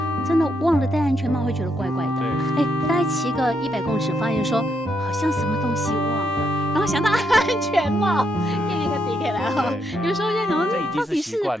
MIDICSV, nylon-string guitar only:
0, 0, Header, 1, 2, 480
1, 0, Start_track
1, 0, Key_signature, -3, "minor"
1, 0, Tempo, 1077199
1, 799, Time_signature, 3, 2, 24, 8
1, 799, Tempo, 1034483
1, 1759, Tempo, 998336
1, 4159, Tempo, 1069519
1, 4639, Tempo, 1129944
1, 5087, End_track
2, 0, Start_track
2, 0, Title_t, "Nylon-string guitar"
2, 0, Program_c, 0, 24
2, 0, Note_on_c, 0, 43, 30
2, 0, Note_on_c, 0, 63, 23
2, 79, Note_on_c, 0, 60, 26
2, 225, Note_off_c, 0, 63, 0
2, 300, Note_off_c, 0, 43, 0
2, 319, Note_on_c, 0, 43, 31
2, 320, Note_off_c, 0, 60, 0
2, 564, Note_on_c, 0, 50, 26
2, 566, Note_on_c, 0, 59, 27
2, 783, Note_off_c, 0, 50, 0
2, 784, Note_off_c, 0, 59, 0
2, 785, Note_off_c, 0, 43, 0
2, 798, Note_on_c, 0, 48, 30
2, 1040, Note_on_c, 0, 51, 31
2, 1279, Note_on_c, 0, 63, 27
2, 1425, Note_off_c, 0, 51, 0
2, 1518, Note_on_c, 0, 60, 30
2, 1664, Note_off_c, 0, 63, 0
2, 1757, Note_on_c, 0, 51, 31
2, 1904, Note_off_c, 0, 60, 0
2, 1998, Note_on_c, 0, 60, 34
2, 2146, Note_off_c, 0, 51, 0
2, 2223, Note_off_c, 0, 48, 0
2, 2235, Note_on_c, 0, 43, 36
2, 2241, Note_off_c, 0, 60, 0
2, 2483, Note_on_c, 0, 50, 36
2, 2726, Note_on_c, 0, 62, 36
2, 2868, Note_off_c, 0, 50, 0
2, 2964, Note_on_c, 0, 50, 35
2, 3107, Note_off_c, 0, 62, 0
2, 3208, Note_on_c, 0, 55, 33
2, 3343, Note_off_c, 0, 50, 0
2, 3439, Note_on_c, 0, 62, 36
2, 3585, Note_off_c, 0, 55, 0
2, 3654, Note_off_c, 0, 43, 0
2, 3673, Note_on_c, 0, 44, 41
2, 3677, Note_off_c, 0, 62, 0
2, 3914, Note_on_c, 0, 53, 38
2, 4161, Note_on_c, 0, 65, 37
2, 4299, Note_off_c, 0, 53, 0
2, 4395, Note_on_c, 0, 60, 32
2, 4541, Note_off_c, 0, 65, 0
2, 4620, Note_off_c, 0, 44, 0
2, 4640, Note_off_c, 0, 60, 0
2, 4640, Note_on_c, 0, 53, 38
2, 4878, Note_on_c, 0, 55, 26
2, 4880, Note_on_c, 0, 59, 28
2, 5087, Note_off_c, 0, 53, 0
2, 5087, Note_off_c, 0, 55, 0
2, 5087, Note_off_c, 0, 59, 0
2, 5087, End_track
0, 0, End_of_file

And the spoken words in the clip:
真的忘了戴安全帽，会觉得怪怪的。对，哎，大概骑个一百公尺，发现说。好像什么东西忘了，然后想到安全帽，给那个抵起来哈。有时候在想，到底是